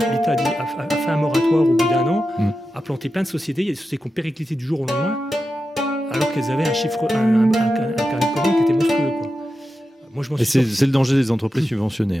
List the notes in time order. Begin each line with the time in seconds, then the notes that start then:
0.00 A#3
0.38 E4
0.45 D4
0.90 D4
1.34 E4
1.79 F4
4.88 C#4
5.32 D4
5.77 C#4
6.14 E4
6.21 D4
6.65 A#3
7.09 A3
7.53 A#3
7.98 D4
8.21 D4
8.36 F4
8.44 E4
8.80 E4
8.89 D4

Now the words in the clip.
L'État a, dit- a, a fait un moratoire au bout d'un an, Mm. a planté plein de sociétés. Il y a des sociétés qui ont périclité du jour au lendemain, alors qu'elles avaient un chiffre, un, un- un- un carnet de commandes qui était monstrueux. Quoi. Moi, je m'en Et suis c'est sorti. c'est le danger des entreprises subventionnées.